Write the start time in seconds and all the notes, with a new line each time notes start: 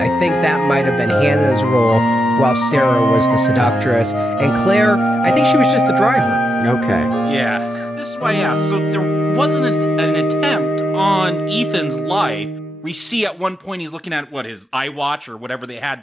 Already playing: F2 C4 G#4 C5 F5
0.01 A#5
0.28 F3 G#4 G#5
0.56 A#5
0.70 G#5
0.83 G5
1.06 C4 F4 D#5
1.10 G#2 C5 F5
1.24 G5
1.37 G#5
1.51 A#5
1.65 C6
1.88 F4 A#4 D5
1.92 A#2 D5 A#5
2.48 D6
2.62 A#5
2.71 D#4 G4 C5
2.75 C3 D#5 C6
3.31 A#5
3.44 G5
3.54 D#4 F4 C5
3.58 G#2 F5 G#5
4.14 D#5
4.37 D4 F4 A#4
4.42 A#2 D5 G5
4.84 D#5
4.98 F5
5.23 C3 C4 D#4 G4
5.27 C3 D#5
5.86 F5
6.02 G#5
6.15 A#2 D#4 G4 G5
6.81 C5
7.11 F4 G#4 D5 F5
8.20 D#3 G4 D#5
8.28 G3
8.35 D#4
8.42 A#4
8.49 D#5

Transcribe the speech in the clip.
I think that might have been Hannah's role while Sarah was the seductress and Claire, I think she was just the driver. Okay. Yeah, this is why I asked. So there wasn't a, an attempt on Ethan's life. We see at one point he's looking at what his iWatch or whatever they had